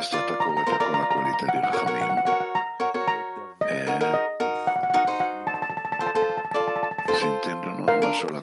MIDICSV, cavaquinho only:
0, 0, Header, 1, 2, 480
1, 0, Start_track
1, 0, Tempo, 534283
1, 1316, Time_signature, 4, 2, 24, 8
1, 7450, End_track
2, 0, Start_track
2, 0, Title_t, "Cavaquinho"
2, 0, Program_c, 0, 24
2, 109, Note_on_c, 0, 65, 65
2, 118, Note_on_c, 0, 74, 80
2, 119, Note_on_c, 0, 70, 55
2, 405, Note_off_c, 0, 65, 0
2, 407, Note_off_c, 0, 70, 0
2, 409, Note_off_c, 0, 74, 0
2, 596, Note_on_c, 0, 72, 73
2, 603, Note_on_c, 0, 70, 55
2, 607, Note_on_c, 0, 65, 56
2, 675, Note_off_c, 0, 65, 0
2, 675, Note_off_c, 0, 72, 0
2, 676, Note_off_c, 0, 70, 0
2, 718, Note_on_c, 0, 74, 65
2, 722, Note_on_c, 0, 70, 52
2, 727, Note_on_c, 0, 65, 51
2, 1225, Note_off_c, 0, 65, 0
2, 1225, Note_off_c, 0, 70, 0
2, 1225, Note_off_c, 0, 74, 0
2, 1553, Note_on_c, 0, 73, 62
2, 1555, Note_on_c, 0, 70, 51
2, 1562, Note_on_c, 0, 66, 52
2, 1631, Note_off_c, 0, 66, 0
2, 1631, Note_off_c, 0, 70, 0
2, 1633, Note_off_c, 0, 73, 0
2, 1682, Note_on_c, 0, 73, 74
2, 1689, Note_on_c, 0, 66, 59
2, 1689, Note_on_c, 0, 70, 58
2, 1898, Note_off_c, 0, 66, 0
2, 1899, Note_off_c, 0, 73, 0
2, 1900, Note_off_c, 0, 70, 0
2, 2034, Note_on_c, 0, 73, 72
2, 2040, Note_on_c, 0, 70, 55
2, 2044, Note_on_c, 0, 66, 57
2, 2327, Note_off_c, 0, 66, 0
2, 2328, Note_off_c, 0, 70, 0
2, 2328, Note_off_c, 0, 73, 0
2, 2512, Note_on_c, 0, 73, 65
2, 2515, Note_on_c, 0, 70, 52
2, 2522, Note_on_c, 0, 66, 62
2, 2592, Note_off_c, 0, 66, 0
2, 2592, Note_off_c, 0, 70, 0
2, 2593, Note_off_c, 0, 73, 0
2, 2644, Note_on_c, 0, 73, 63
2, 2647, Note_on_c, 0, 70, 49
2, 2650, Note_on_c, 0, 66, 49
2, 3146, Note_off_c, 0, 66, 0
2, 3147, Note_off_c, 0, 70, 0
2, 3147, Note_off_c, 0, 73, 0
2, 3474, Note_on_c, 0, 70, 68
2, 3481, Note_on_c, 0, 63, 63
2, 3484, Note_on_c, 0, 66, 52
2, 3553, Note_off_c, 0, 70, 0
2, 3554, Note_off_c, 0, 63, 0
2, 3554, Note_off_c, 0, 66, 0
2, 3599, Note_on_c, 0, 70, 76
2, 3605, Note_on_c, 0, 63, 66
2, 3608, Note_on_c, 0, 66, 52
2, 3817, Note_off_c, 0, 66, 0
2, 3817, Note_off_c, 0, 70, 0
2, 3818, Note_off_c, 0, 63, 0
2, 3953, Note_on_c, 0, 70, 74
2, 3957, Note_on_c, 0, 66, 57
2, 3960, Note_on_c, 0, 63, 62
2, 4247, Note_off_c, 0, 63, 0
2, 4247, Note_off_c, 0, 66, 0
2, 4247, Note_off_c, 0, 70, 0
2, 4435, Note_on_c, 0, 66, 53
2, 4440, Note_on_c, 0, 63, 61
2, 4441, Note_on_c, 0, 70, 72
2, 4513, Note_off_c, 0, 66, 0
2, 4514, Note_off_c, 0, 63, 0
2, 4515, Note_off_c, 0, 70, 0
2, 4559, Note_on_c, 0, 72, 65
2, 4564, Note_on_c, 0, 63, 58
2, 4569, Note_on_c, 0, 66, 47
2, 5065, Note_off_c, 0, 66, 0
2, 5066, Note_off_c, 0, 63, 0
2, 5066, Note_off_c, 0, 72, 0
2, 5394, Note_on_c, 0, 72, 68
2, 5398, Note_on_c, 0, 69, 56
2, 5406, Note_on_c, 0, 65, 48
2, 5473, Note_off_c, 0, 69, 0
2, 5474, Note_off_c, 0, 65, 0
2, 5474, Note_off_c, 0, 72, 0
2, 5527, Note_on_c, 0, 72, 71
2, 5531, Note_on_c, 0, 69, 60
2, 5536, Note_on_c, 0, 65, 62
2, 5741, Note_off_c, 0, 65, 0
2, 5741, Note_off_c, 0, 69, 0
2, 5741, Note_off_c, 0, 72, 0
2, 5877, Note_on_c, 0, 74, 67
2, 5883, Note_on_c, 0, 69, 58
2, 5889, Note_on_c, 0, 65, 60
2, 6169, Note_off_c, 0, 69, 0
2, 6170, Note_off_c, 0, 65, 0
2, 6170, Note_off_c, 0, 74, 0
2, 6360, Note_on_c, 0, 72, 70
2, 6361, Note_on_c, 0, 69, 61
2, 6368, Note_on_c, 0, 65, 60
2, 6435, Note_off_c, 0, 65, 0
2, 6435, Note_off_c, 0, 69, 0
2, 6436, Note_off_c, 0, 72, 0
2, 6481, Note_on_c, 0, 72, 64
2, 6487, Note_on_c, 0, 69, 41
2, 6493, Note_on_c, 0, 65, 50
2, 6986, Note_off_c, 0, 72, 0
2, 6987, Note_off_c, 0, 65, 0
2, 6987, Note_off_c, 0, 69, 0
2, 7203, Note_on_c, 0, 70, 82
2, 7211, Note_on_c, 0, 65, 65
2, 7213, Note_on_c, 0, 62, 65
2, 7342, Note_off_c, 0, 62, 0
2, 7342, Note_off_c, 0, 70, 0
2, 7343, Note_off_c, 0, 65, 0
2, 7450, End_track
0, 0, End_of_file